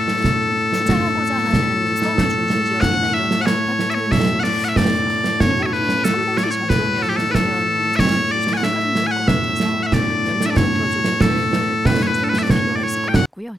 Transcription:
Already playing: bagpipes A2 A3 A4
0.08 snare
0.24 concert bass drum, snare
0.57 snare
0.73 snare
0.89 concert bass drum, snare
1.05 snare
1.37 snare
1.53 concert bass drum, snare
1.86 snare
2.02 snare
2.18 concert bass drum, snare
2.50 snare
2.81 bagpipes F#5, concert bass drum, snare
3.14 bagpipes E5, snare
3.31 snare
3.42 bagpipes F#5
3.46 bagpipes C#5, snare
3.79 snare
3.90 bagpipes E5
3.95 bagpipes C#5
4.12 bagpipes E5, concert bass drum, snare
4.40 bagpipes D5 F#5
4.44 snare
4.64 bagpipes F#5
4.69 bagpipes E5
4.76 bagpipes D5, concert bass drum, snare
5.09 snare
5.24 snare
5.40 bagpipes C#5, concert bass drum, snare
5.63 bagpipes C#5 E5
5.73 bagpipes B4, snare
5.89 snare
6.04 bagpipes A4, snare
6.21 snare
6.37 bagpipes C#5, snare
6.44 bagpipes D5
6.51 bagpipes C#5
6.69 bagpipes B4, concert bass drum, snare
7.02 bagpipes A4, snare
7.09 bagpipes G4
7.16 bagpipes A4, snare
7.31 bagpipes A4 B4, concert bass drum, snare
7.96 bagpipes C#5 E5, concert bass drum, snare
8.31 bagpipes D5, snare
8.47 snare
8.53 bagpipes F#5 G#5
8.63 bagpipes E5, snare
8.80 snare
8.95 snare
9.07 bagpipes G#5
9.11 bagpipes F#5
9.28 bagpipes E5, concert bass drum, snare
9.60 snare
9.83 bagpipes E5 F#5
9.92 bagpipes D5, concert bass drum, snare
10.24 snare
10.41 snare
10.46 bagpipes E5
10.50 bagpipes D5
10.56 bagpipes C#5, concert bass drum, snare
10.89 snare
11.04 snare
11.21 bagpipes A4, concert bass drum, snare
11.37 snare
11.53 snare
11.85 bagpipes B4, concert bass drum, snare
12.02 bagpipes C#5
12.07 bagpipes B4
12.18 snare
12.24 bagpipes A4
12.29 bagpipes B4
12.34 snare
12.39 bagpipes E5
12.43 bagpipes D5
12.50 bagpipes C#5, concert bass drum, snare
12.76 bagpipes D5
12.84 bagpipes C#5
13.08 bagpipes G5
13.14 bagpipes F#5, concert bass drum, snare

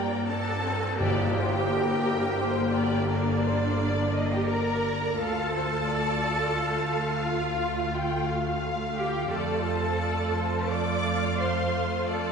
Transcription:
Already playing: double bass section G2, cello section G3, viola section A#3, clarinet G4, violin section D5 G5 A#5
0.28 viola section D4, cello section A4, violin section A5
0.64 viola section C4
0.99 double bass section G1, timpani G2, viola section D3 A#3, cello section G4, violin section D5 G5, tam-tam
1.37 violin section C5
1.71 violin section A#4
2.41 violin section C5
2.75 violin section D5
3.11 cello section D4, violin section A#4 D5
3.43 violin section C5
3.78 violin section D5
4.14 violin section D#5
4.33 cello section G4, violin section G5
4.48 cello section A#4, violin section D5 A#5
5.18 double bass section D2, viola section A3 F4, cello section A4, violin section F5 A5
5.53 violin section C5
5.87 violin section D5
6.56 violin section F5
7.25 cello section F4, violin section F5
7.95 violin section G5
8.27 violin section F5
8.96 cello section G4, violin section G5
9.31 double bass section F2, viola section A3 F4, cello section A4, violin section D5 A5
9.64 violin section C5
10.00 violin section D5
10.34 violin section C5
10.70 violin section A4 D6, cello section D5
11.03 violin section F5
11.38 cello section C5, violin section C6
12.08 cello section A4, violin section D5 A5

